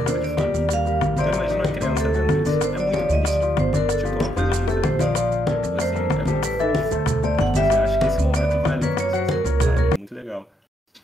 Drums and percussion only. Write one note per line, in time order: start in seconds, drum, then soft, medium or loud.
0.06 high bongo medium
0.06 high conga soft
0.06 maracas medium
0.22 high conga soft
0.22 maracas soft
0.38 high bongo medium
0.38 high conga medium
0.38 maracas soft
0.54 high bongo soft
0.54 high conga soft
0.54 maracas medium
0.69 high bongo medium
0.69 high conga soft
0.69 maracas medium
0.85 high bongo soft
0.85 high conga soft
0.85 maracas soft
1.01 high bongo medium
1.01 low bongo medium
1.01 high conga medium
1.01 maracas soft
1.17 high bongo soft
1.17 high conga medium
1.17 maracas medium
1.32 high bongo medium
1.32 high conga soft
1.32 maracas medium
1.49 high conga soft
1.49 maracas soft
1.64 high bongo medium
1.64 high conga medium
1.64 maracas soft
1.81 high bongo soft
1.81 high conga soft
1.81 maracas medium
1.97 high bongo medium
1.97 high conga soft
1.97 maracas medium
2.13 high bongo soft
2.13 high conga soft
2.13 maracas soft
2.29 high bongo medium
2.29 low bongo medium
2.29 high conga medium
2.29 maracas soft
2.45 high bongo soft
2.45 high conga medium
2.45 maracas medium
2.61 high bongo medium
2.61 high conga soft
2.61 maracas medium
2.77 high conga soft
2.77 maracas soft
2.93 high bongo medium
2.93 high conga medium
2.93 maracas soft
3.09 high bongo soft
3.09 high conga soft
3.09 maracas medium
3.25 high bongo medium
3.25 high conga soft
3.25 maracas medium
3.41 high bongo soft
3.41 high conga soft
3.41 maracas soft
3.57 high bongo medium
3.57 low bongo medium
3.57 high conga medium
3.57 maracas soft
3.73 high bongo soft
3.73 high conga medium
3.73 maracas medium
3.89 high bongo medium
3.89 high conga soft
3.89 maracas medium
4.06 high conga soft
4.06 maracas soft
4.20 high bongo medium
4.20 high conga medium
4.20 maracas soft
4.36 high bongo soft
4.36 high conga soft
4.36 maracas medium
4.52 high bongo medium
4.52 high conga soft
4.52 maracas medium
4.68 high bongo loud
4.68 high conga soft
4.68 maracas soft
4.84 high bongo loud
4.84 high conga medium
4.84 maracas soft
4.99 low bongo medium
4.99 high conga medium
4.99 maracas medium
5.15 high bongo medium
5.15 high conga soft
5.15 maracas medium
5.32 high conga soft
5.32 maracas soft
5.47 high bongo medium
5.47 high conga medium
5.47 maracas soft
5.63 high bongo soft
5.63 high conga soft
5.63 maracas medium
5.79 high bongo medium
5.79 high conga soft
5.79 maracas medium
5.94 high bongo soft
5.94 high conga soft
5.94 maracas soft
6.10 high bongo medium
6.10 low bongo medium
6.10 high conga medium
6.10 maracas soft
6.25 high bongo soft
6.25 high conga medium
6.25 maracas medium
6.43 high bongo medium
6.43 high conga soft
6.43 maracas medium
6.59 high conga soft
6.59 maracas soft
6.75 high bongo medium
6.75 high conga medium
6.75 maracas soft
6.91 high bongo soft
6.91 high conga soft
6.91 maracas medium
7.06 high bongo medium
7.06 high conga soft
7.06 low conga medium
7.06 maracas medium
7.23 high bongo soft
7.23 high conga soft
7.23 maracas soft
7.38 high bongo medium
7.38 low bongo medium
7.38 high conga medium
7.38 maracas soft
7.54 high bongo soft
7.54 high conga medium
7.54 maracas medium
7.70 high bongo medium
7.70 high conga soft
7.70 maracas medium
7.86 high conga soft
7.86 maracas soft
8.01 high bongo medium
8.01 high conga medium
8.01 maracas soft
8.18 high bongo soft
8.18 high conga soft
8.18 maracas medium
8.34 high bongo medium
8.34 high conga soft
8.34 maracas medium
8.49 high bongo soft
8.49 high conga soft
8.49 maracas soft
8.65 high bongo medium
8.65 low bongo medium
8.65 high conga medium
8.65 maracas soft
8.81 high bongo soft
8.81 high conga medium
8.81 maracas medium
8.97 high bongo medium
8.97 high conga soft
8.97 maracas medium
9.13 high conga soft
9.13 maracas soft
9.29 high bongo medium
9.29 high conga medium
9.29 maracas soft
9.44 high bongo soft
9.44 high conga soft
9.44 maracas medium
9.60 high bongo medium
9.60 high conga soft
9.60 low conga medium
9.60 maracas medium
9.76 high bongo soft
9.76 high conga soft
9.76 low conga medium
9.76 maracas soft
9.91 high bongo medium
9.91 low bongo medium
9.91 high conga medium